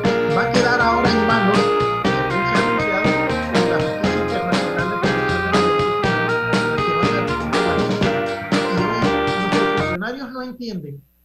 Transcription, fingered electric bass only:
\new Staff \with { instrumentName = "Fingered electric bass" } { \clef bass \time 4/4 \key bes \mixolydian \tempo 4 = 120 bes,,8. c,8. d,8 f,8 bes,4 bes,,8 | c,8. c,16 bes,,8 g,,8 c,8 ees,8 bes,,8 g,,8 | f,,8. g,,8. aes,,8 c,8 f,4 aes,,8 | bes,,8. bes,,8. aes,,8 bes,,8 d,8 r16 f,16 bes,8 |
g,,8. aes,,8. bes,,8 d,8 g,4 f,,8 | }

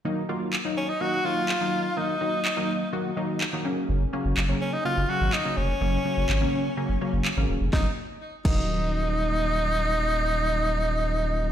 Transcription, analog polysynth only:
\new Staff \with { instrumentName = "Analog polysynth" } { \clef bass \time 4/4 \key ees \minor \tempo 4 = 125 <ees ges bes ees'>8 <ees ges bes f'>8 r16 <ees ges bes ees'>8 r16 <ees ges bes ees'>8 <ees ges bes ees'>8 r16 <ees ges bes ees'>8 r16 | <ees ges bes ees'>8 <ees ges bes ees'>8 r16 <ees ges bes ees'>8 r16 <ees ges bes ges'>8 <ees ges bes ees'>8 r16 <ees ges bes ees'>16 <des ges bes des'>8~ | <des ges bes des'>16 r16 <des ges bes des'>8 r16 <des ges bes des'>8 r16 <des ges bes des'>8 <des ges bes des'>8 r16 <des ges bes des'>8 r16 | <des ges bes des'>8 <des ges bes des'>8 r16 <des ges bes des'>8 r16 <des ges bes des'>8 <des ges bes des'>8 r16 <des ges bes des'>8 r16 |
<ees ges bes ees'>16 r4 r16 <ees ges bes ees'>2~ <ees ges bes ees'>8~ | <ees ges bes ees'>1 | }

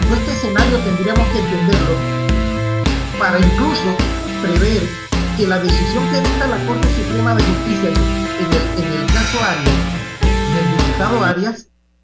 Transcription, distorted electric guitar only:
\new Staff \with { instrumentName = "Distorted electric guitar" } { \clef bass \time 4/4 \key a \minor \tempo 4 = 106 a,8 r8 f8 r8 g8 f8 c8 b,8 | a,8 a,8 c8 g4 f8 a,8 g8 | a,8 r8 f8 r8 g8 f8 c8 b,8 | a,8 a,8 c8 g4 f8 a,8 g8 |
a,8 r8 f8 r8 g8 f8 c8 b,8 | }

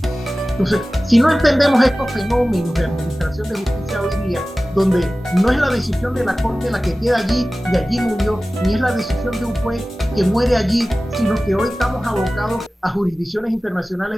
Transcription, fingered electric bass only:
\new Staff \with { instrumentName = "Fingered electric bass" } { \clef bass \time 4/4 \key b \minor \tempo 4 = 132 b,,2 fis,2 | g,,2 d,2 | e,,2 b,,2 | fis,,2 cis,2 |
b,,2 fis,2 | g,,2 d,2 | e,,2 b,,2 | }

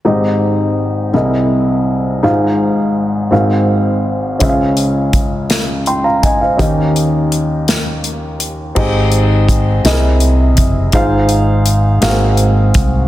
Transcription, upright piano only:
<<
  \new Staff \with { instrumentName = "Upright piano" } { \time 6/8 \key aes \major \tempo 4. = 55 << { r2. | r2. | r2 <g'' c'''>16 <f'' bes''>16 <ees'' aes''>16 <c'' f''>16~ | <c'' f''>16 r2 r8. |
r2. | r2. | } \\ { <c' ees' g' aes' ees''>4. <c' e' gis' bes' dis''>4. | <ees' f' g' aes' c'' f''>4. <c' ges' aes' bes' f''>4. | <des' f' aes' c'' fes'' f''>2. | <des' ees' g' bes' ees''>2. |
<c' ees' g' aes' ees''>4 r8 <c' e' gis' bes' dis''>4 r8 | <ees' f' aes' c'' f''>4 r8 <bes c' ges' aes' bes' f''>4 r8 | } >> }
  \new Staff \with { instrumentName = "Upright piano" } { \clef bass \time 6/8 \key aes \major <aes,, aes,>4. <c, c>4. | <aes,, aes,>4. <aes,, aes,>4. | <des, des>2. | <ees, ees>2. |
aes,4. c4. | aes,4. aes,4. | }
>>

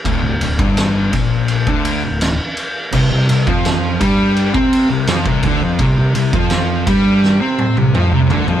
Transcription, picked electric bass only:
\new Staff \with { instrumentName = "Picked electric bass" } { \clef bass \time 4/4 \key c \mixolydian \tempo 4 = 84 d,,16 d,,16 d,,16 g,,8. bes,,8. d,8 d,,8 r8. | c,16 c,16 c,16 f,8. g,8. c8 c,16 f,16 c,16 d,16 f,16 | c,16 c,16 c,16 f,8. g,8. c8 c,16 f,16 c,16 d,16 f,16 | }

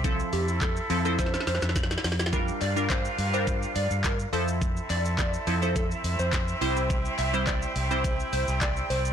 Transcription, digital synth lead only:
\new Staff \with { instrumentName = "Digital synth lead" } { \time 4/4 \key f \major \tempo 4 = 105 r8 g'16 r16 a'16 r8 a'16 c''8 c''16 r4 r16 | r8 d''16 r16 c''16 r8 c''8 r16 d''16 r16 bes'16 r16 c''16 r16 | r8 d''16 r16 d''16 r8 c''16 a'16 r8 c''8 r8. | r8 e''16 r16 d''16 r8 c''8 r16 c''16 r16 d''16 r16 c''16 r16 | }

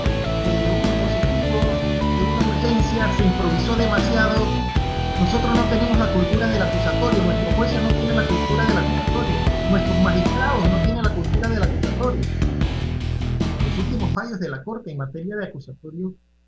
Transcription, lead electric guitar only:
\new Staff \with { instrumentName = "Lead electric guitar" } { \time 4/4 \key d \major \tempo 4 = 153 cis''8 e''2. d''8~ | d''4 b''4 a''8. a''8. b''8 | fis''4 r8 e''8 d''4 a''4 | g''4 g''4 e''4 d''4 |
cis''8 e''2. d''8~ | d''4 b''4 a''8. a''4~ a''16 | e''4 e''4 b''4 e''8. r16 | r1 |
r1 | }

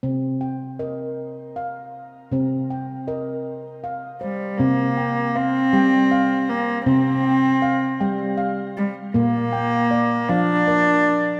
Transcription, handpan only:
<<
  \new Staff \with { instrumentName = "Handpan" } { \time 6/8 \key c \minor \tempo 4. = 53 << { r8 g''8 ees''4. r8 | r8 g''8 ees''4. c''8~ | c''8 g''4 g''4. | r8 g''4 g''4. |
r8 g''4 f''8 bes'4 | } \\ { c'4 bes'4 f''4 | c'4 bes'4 f''4 | c'4 f''4 f''4 | c'4 f''4 f''4 |
bes4 d''4 d''4 | } >> }
  \new Staff \with { instrumentName = "Handpan" } { \clef bass \time 6/8 \key c \minor c2. | c2. | c4. g4. | c4. g4. |
bes,4. f4. | }
>>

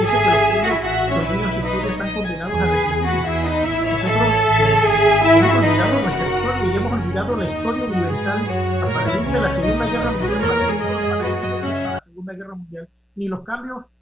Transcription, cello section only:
\new Staff \with { instrumentName = "Cello section" } { \time 3/4 \key e \major \tempo 4 = 150 gis'4~ \tuplet 3/2 { gis'8. fis'16 e'8 fis'4 cis'8 } | e'4 dis'4 r4 | gis'4. fis'8 e'8 dis'8 | e'8 e'8 a'2 |
\key b \major gis'4 \tuplet 3/2 { e'8. fis'16 e'8 dis'4 cis'8 } | fis'2 cis4 | dis4. fis8 gis4 | fis4 ais8 e8 cis4 |
dis4~ \tuplet 3/2 { dis8. fis16 gis8 ais4 gis8 } | gis4 fis4 cis4 | }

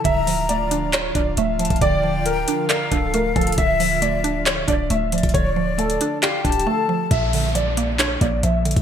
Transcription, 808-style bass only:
\new Staff \with { instrumentName = "808-style bass" } { \clef bass \time 4/4 \key d \minor \tempo 4 = 136 d,,2~ d,,8 d,,8 d,,8. d,,16 | d,,4. r4 d,,4 d,,8 | d,,2~ d,,8 d,,8 d,,8. d,,16 | d,,4. r4 d,,8 r4 |
bes,,2~ bes,,8 bes,,8 bes,,8. bes,,16 | }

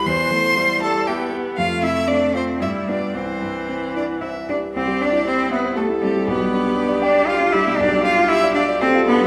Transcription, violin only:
\new Staff \with { instrumentName = "Violin" } { \time 3/4 \key c \major \tempo 4 = 118 c'''4. a''8 g''8 r8 | f''8 e''8 d''8 c''8 e''8 d''8 | c''4. d''8 e''8 d''8 | c''8 d''8 c''8 b'8 a'8 g'8 |
b'4. d''8 f''8 e''8 | d''8 f''8 e''8 d''8 c''8 b'8 | }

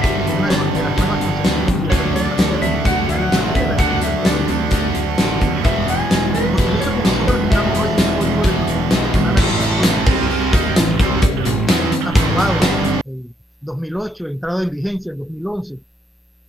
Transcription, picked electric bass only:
\new Staff \with { instrumentName = "Picked electric bass" } { \clef bass \time 4/4 \key d \lydian \tempo 4 = 129 g,,4 g,,8 g,,8 g,,8 g,,8 d,8 g,,8 | d,4 d,8 d,8 d,8 d,8 a,,8 d,8 | d,4 d,8 d,8 d,8 d,8 a,,8 dis,8 | e,,4 e,,8 e,,8 e,,8 e,,8 b,,8 e,,8 |
e,,4 e,,8 e,,8 e,,8 e,,8 b,,8 b,,8 | a,,4. c,4 dis,8 a,,8 c,8 | r8 a,,8 e,8 r8 a,,4 g,,4 | }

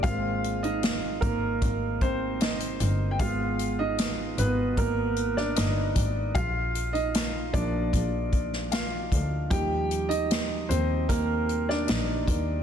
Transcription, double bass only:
\new Staff \with { instrumentName = "Double bass" } { \clef bass \time 4/4 \key aes \lydian \tempo 4 = 76 aes,,4. aes,,8 aes,,4. g,,8 | aes,,4. aes,,8 aes,,4 g,,8 aes,,8 | bes,,4. bes,,8 bes,,4. d,8 | ees,4. ees,8 ees,4 bes,,8 ees,8 | }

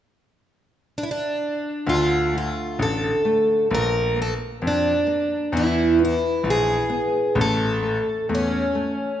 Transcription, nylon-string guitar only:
\new Staff \with { instrumentName = "Nylon-string guitar" } { \time 2/4 \key d \minor \tempo 4 = 65 r2 | d8 a8 d'8 a8 | bes8 bes8 bes8 bes8 | e8 b8 e8 b8 |
a8 a8 a8 a8 | }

